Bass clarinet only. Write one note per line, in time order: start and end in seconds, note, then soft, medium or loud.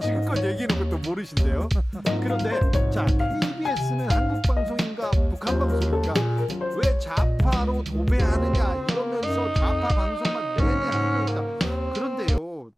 0.01 0.58 G#2 loud
0.69 0.98 D#2 medium
1.37 1.66 D#2 medium
2.06 2.52 G#2 medium
2.62 2.75 F#2 medium
2.74 3.30 G#2 loud
3.76 4.12 C3 medium
4.10 4.39 G#2 loud
5.13 5.31 D#2 medium
5.47 6.17 D#2 loud
6.16 6.44 A#2 loud
7.18 7.36 A#2 medium
7.40 7.50 C#3 medium
7.52 7.80 C#2 medium
7.86 8.14 C#2 medium
8.20 8.76 D#2 medium
9.22 9.50 F#2 medium
9.56 9.84 F2 medium
10.58 10.77 G#2 medium
10.92 11.49 G#2 loud
11.61 11.89 D#2 medium
12.29 12.38 D#2 medium